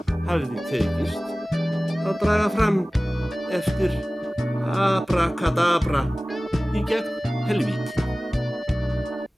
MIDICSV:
0, 0, Header, 1, 5, 480
1, 0, Start_track
1, 0, Tempo, 717703
1, 51, Time_signature, 4, 2, 24, 8
1, 6196, End_track
2, 0, Start_track
2, 0, Title_t, "Electric slide guitar"
2, 0, Program_c, 0, 29
2, 385, Note_on_c, 0, 74, 77
2, 696, Note_off_c, 0, 74, 0
2, 699, Note_on_c, 0, 76, 81
2, 1025, Note_off_c, 0, 76, 0
2, 1027, Note_on_c, 0, 74, 85
2, 1266, Note_off_c, 0, 74, 0
2, 1271, Note_on_c, 0, 76, 81
2, 1714, Note_off_c, 0, 76, 0
2, 1969, Note_on_c, 0, 71, 90
2, 2217, Note_on_c, 0, 74, 85
2, 2218, Note_off_c, 0, 71, 0
2, 3148, Note_off_c, 0, 74, 0
2, 4215, Note_on_c, 0, 69, 77
2, 4512, Note_off_c, 0, 69, 0
2, 4601, Note_on_c, 0, 74, 85
2, 4848, Note_on_c, 0, 77, 106
2, 4855, Note_off_c, 0, 74, 0
2, 5081, Note_off_c, 0, 77, 0
2, 5084, Note_on_c, 0, 75, 94
2, 5576, Note_off_c, 0, 75, 0
2, 5579, Note_on_c, 0, 74, 84
2, 6196, Note_off_c, 0, 74, 0
2, 6196, End_track
3, 0, Start_track
3, 0, Title_t, "Tonewheel organ"
3, 0, Program_c, 1, 16
3, 50, Note_on_c, 1, 56, 76
3, 51, Note_on_c, 1, 59, 68
3, 53, Note_on_c, 1, 62, 68
3, 54, Note_on_c, 1, 67, 85
3, 489, Note_off_c, 1, 56, 0
3, 489, Note_off_c, 1, 59, 0
3, 490, Note_off_c, 1, 62, 0
3, 491, Note_off_c, 1, 67, 0
3, 536, Note_on_c, 1, 56, 70
3, 537, Note_on_c, 1, 59, 63
3, 538, Note_on_c, 1, 67, 82
3, 539, Note_on_c, 1, 62, 72
3, 972, Note_off_c, 1, 56, 0
3, 972, Note_off_c, 1, 59, 0
3, 973, Note_off_c, 1, 62, 0
3, 973, Note_off_c, 1, 67, 0
3, 1017, Note_on_c, 1, 62, 63
3, 1019, Note_on_c, 1, 59, 72
3, 1020, Note_on_c, 1, 56, 75
3, 1022, Note_on_c, 1, 67, 74
3, 1453, Note_off_c, 1, 59, 0
3, 1453, Note_off_c, 1, 62, 0
3, 1454, Note_off_c, 1, 56, 0
3, 1455, Note_off_c, 1, 67, 0
3, 1497, Note_on_c, 1, 56, 73
3, 1501, Note_on_c, 1, 62, 65
3, 1502, Note_on_c, 1, 59, 69
3, 1503, Note_on_c, 1, 67, 78
3, 1932, Note_off_c, 1, 56, 0
3, 1935, Note_off_c, 1, 59, 0
3, 1935, Note_off_c, 1, 62, 0
3, 1935, Note_off_c, 1, 67, 0
3, 1974, Note_on_c, 1, 62, 66
3, 1977, Note_on_c, 1, 57, 66
3, 1977, Note_on_c, 1, 63, 66
3, 1977, Note_on_c, 1, 66, 77
3, 2411, Note_off_c, 1, 62, 0
3, 2412, Note_off_c, 1, 57, 0
3, 2412, Note_off_c, 1, 63, 0
3, 2412, Note_off_c, 1, 66, 0
3, 2451, Note_on_c, 1, 57, 65
3, 2453, Note_on_c, 1, 63, 60
3, 2455, Note_on_c, 1, 62, 63
3, 2459, Note_on_c, 1, 66, 74
3, 2890, Note_off_c, 1, 57, 0
3, 2891, Note_off_c, 1, 63, 0
3, 2892, Note_off_c, 1, 62, 0
3, 2894, Note_off_c, 1, 66, 0
3, 2934, Note_on_c, 1, 62, 79
3, 2935, Note_on_c, 1, 57, 93
3, 2935, Note_on_c, 1, 63, 84
3, 2936, Note_on_c, 1, 66, 103
3, 3371, Note_off_c, 1, 62, 0
3, 3372, Note_off_c, 1, 57, 0
3, 3372, Note_off_c, 1, 63, 0
3, 3372, Note_off_c, 1, 66, 0
3, 3406, Note_on_c, 1, 62, 79
3, 3408, Note_on_c, 1, 57, 74
3, 3409, Note_on_c, 1, 63, 70
3, 3409, Note_on_c, 1, 66, 95
3, 3848, Note_off_c, 1, 57, 0
3, 3848, Note_off_c, 1, 62, 0
3, 3849, Note_off_c, 1, 63, 0
3, 3849, Note_off_c, 1, 66, 0
3, 3885, Note_on_c, 1, 57, 77
3, 3888, Note_on_c, 1, 63, 76
3, 3888, Note_on_c, 1, 66, 96
3, 3889, Note_on_c, 1, 62, 78
3, 4327, Note_off_c, 1, 57, 0
3, 4329, Note_off_c, 1, 62, 0
3, 4329, Note_off_c, 1, 63, 0
3, 4329, Note_off_c, 1, 66, 0
3, 4363, Note_on_c, 1, 57, 73
3, 4366, Note_on_c, 1, 62, 64
3, 4368, Note_on_c, 1, 69, 77
3, 4370, Note_on_c, 1, 63, 71
3, 4806, Note_off_c, 1, 57, 0
3, 4808, Note_off_c, 1, 62, 0
3, 4809, Note_off_c, 1, 69, 0
3, 4810, Note_off_c, 1, 63, 0
3, 4842, Note_on_c, 1, 62, 72
3, 4842, Note_on_c, 1, 63, 75
3, 4843, Note_on_c, 1, 57, 79
3, 4844, Note_on_c, 1, 66, 83
3, 5286, Note_off_c, 1, 57, 0
3, 5286, Note_off_c, 1, 62, 0
3, 5286, Note_off_c, 1, 63, 0
3, 5287, Note_off_c, 1, 66, 0
3, 5329, Note_on_c, 1, 57, 78
3, 5330, Note_on_c, 1, 66, 75
3, 5331, Note_on_c, 1, 63, 66
3, 5332, Note_on_c, 1, 59, 65
3, 5770, Note_off_c, 1, 57, 0
3, 5770, Note_off_c, 1, 63, 0
3, 5770, Note_off_c, 1, 66, 0
3, 5771, Note_off_c, 1, 59, 0
3, 5802, Note_on_c, 1, 57, 67
3, 5802, Note_on_c, 1, 62, 65
3, 5804, Note_on_c, 1, 63, 66
3, 5805, Note_on_c, 1, 66, 79
3, 6196, Note_off_c, 1, 57, 0
3, 6196, Note_off_c, 1, 62, 0
3, 6196, Note_off_c, 1, 63, 0
3, 6196, Note_off_c, 1, 66, 0
3, 6196, End_track
4, 0, Start_track
4, 0, Title_t, "Fingered electric bass"
4, 0, Program_c, 2, 33
4, 56, Note_on_c, 2, 40, 90
4, 252, Note_off_c, 2, 40, 0
4, 531, Note_on_c, 2, 40, 85
4, 730, Note_off_c, 2, 40, 0
4, 1014, Note_on_c, 2, 52, 89
4, 1409, Note_off_c, 2, 52, 0
4, 1495, Note_on_c, 2, 40, 83
4, 1596, Note_off_c, 2, 40, 0
4, 1734, Note_on_c, 2, 52, 72
4, 1835, Note_off_c, 2, 52, 0
4, 1975, Note_on_c, 2, 35, 89
4, 2172, Note_off_c, 2, 35, 0
4, 2452, Note_on_c, 2, 35, 81
4, 2650, Note_off_c, 2, 35, 0
4, 2928, Note_on_c, 2, 47, 92
4, 3327, Note_off_c, 2, 47, 0
4, 3410, Note_on_c, 2, 35, 93
4, 3513, Note_off_c, 2, 35, 0
4, 3649, Note_on_c, 2, 47, 74
4, 3752, Note_off_c, 2, 47, 0
4, 3890, Note_on_c, 2, 35, 98
4, 4089, Note_off_c, 2, 35, 0
4, 4366, Note_on_c, 2, 35, 93
4, 4567, Note_off_c, 2, 35, 0
4, 4844, Note_on_c, 2, 47, 85
4, 5245, Note_off_c, 2, 47, 0
4, 5328, Note_on_c, 2, 35, 80
4, 5433, Note_off_c, 2, 35, 0
4, 5571, Note_on_c, 2, 47, 80
4, 5675, Note_off_c, 2, 47, 0
4, 5811, Note_on_c, 2, 35, 90
4, 6011, Note_off_c, 2, 35, 0
4, 6196, End_track
5, 0, Start_track
5, 0, Title_t, "Drums"
5, 54, Note_on_c, 9, 42, 70
5, 55, Note_on_c, 9, 36, 92
5, 121, Note_off_c, 9, 42, 0
5, 122, Note_off_c, 9, 36, 0
5, 297, Note_on_c, 9, 42, 61
5, 364, Note_off_c, 9, 42, 0
5, 535, Note_on_c, 9, 42, 75
5, 540, Note_on_c, 9, 38, 96
5, 602, Note_off_c, 9, 42, 0
5, 607, Note_off_c, 9, 38, 0
5, 777, Note_on_c, 9, 42, 51
5, 844, Note_off_c, 9, 42, 0
5, 1017, Note_on_c, 9, 42, 73
5, 1084, Note_off_c, 9, 42, 0
5, 1145, Note_on_c, 9, 38, 31
5, 1212, Note_off_c, 9, 38, 0
5, 1257, Note_on_c, 9, 42, 61
5, 1324, Note_off_c, 9, 42, 0
5, 1497, Note_on_c, 9, 42, 67
5, 1501, Note_on_c, 9, 38, 99
5, 1564, Note_off_c, 9, 42, 0
5, 1568, Note_off_c, 9, 38, 0
5, 1733, Note_on_c, 9, 42, 47
5, 1735, Note_on_c, 9, 36, 75
5, 1737, Note_on_c, 9, 38, 27
5, 1800, Note_off_c, 9, 42, 0
5, 1801, Note_off_c, 9, 36, 0
5, 1804, Note_off_c, 9, 38, 0
5, 1972, Note_on_c, 9, 42, 68
5, 1974, Note_on_c, 9, 36, 94
5, 2039, Note_off_c, 9, 42, 0
5, 2041, Note_off_c, 9, 36, 0
5, 2212, Note_on_c, 9, 42, 58
5, 2279, Note_off_c, 9, 42, 0
5, 2454, Note_on_c, 9, 42, 71
5, 2459, Note_on_c, 9, 38, 95
5, 2521, Note_off_c, 9, 42, 0
5, 2526, Note_off_c, 9, 38, 0
5, 2583, Note_on_c, 9, 38, 31
5, 2650, Note_off_c, 9, 38, 0
5, 2694, Note_on_c, 9, 42, 53
5, 2761, Note_off_c, 9, 42, 0
5, 2823, Note_on_c, 9, 38, 33
5, 2890, Note_off_c, 9, 38, 0
5, 2931, Note_on_c, 9, 42, 72
5, 2998, Note_off_c, 9, 42, 0
5, 3170, Note_on_c, 9, 42, 62
5, 3236, Note_off_c, 9, 42, 0
5, 3410, Note_on_c, 9, 42, 79
5, 3414, Note_on_c, 9, 38, 108
5, 3477, Note_off_c, 9, 42, 0
5, 3481, Note_off_c, 9, 38, 0
5, 3651, Note_on_c, 9, 36, 71
5, 3652, Note_on_c, 9, 42, 53
5, 3718, Note_off_c, 9, 36, 0
5, 3719, Note_off_c, 9, 42, 0
5, 3890, Note_on_c, 9, 36, 86
5, 3890, Note_on_c, 9, 42, 76
5, 3957, Note_off_c, 9, 36, 0
5, 3957, Note_off_c, 9, 42, 0
5, 4131, Note_on_c, 9, 42, 61
5, 4198, Note_off_c, 9, 42, 0
5, 4368, Note_on_c, 9, 42, 79
5, 4373, Note_on_c, 9, 38, 101
5, 4435, Note_off_c, 9, 42, 0
5, 4440, Note_off_c, 9, 38, 0
5, 4611, Note_on_c, 9, 42, 60
5, 4678, Note_off_c, 9, 42, 0
5, 4850, Note_on_c, 9, 42, 70
5, 4916, Note_off_c, 9, 42, 0
5, 5091, Note_on_c, 9, 42, 66
5, 5158, Note_off_c, 9, 42, 0
5, 5335, Note_on_c, 9, 42, 83
5, 5340, Note_on_c, 9, 38, 101
5, 5402, Note_off_c, 9, 42, 0
5, 5406, Note_off_c, 9, 38, 0
5, 5573, Note_on_c, 9, 36, 73
5, 5574, Note_on_c, 9, 42, 49
5, 5639, Note_off_c, 9, 36, 0
5, 5641, Note_off_c, 9, 42, 0
5, 5811, Note_on_c, 9, 42, 64
5, 5812, Note_on_c, 9, 36, 93
5, 5878, Note_off_c, 9, 42, 0
5, 5879, Note_off_c, 9, 36, 0
5, 5943, Note_on_c, 9, 38, 32
5, 6010, Note_off_c, 9, 38, 0
5, 6057, Note_on_c, 9, 42, 51
5, 6123, Note_off_c, 9, 42, 0
5, 6196, End_track
0, 0, End_of_file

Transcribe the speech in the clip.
hafiði tekist að draga fram eftir abrakadabra í gegn helvíti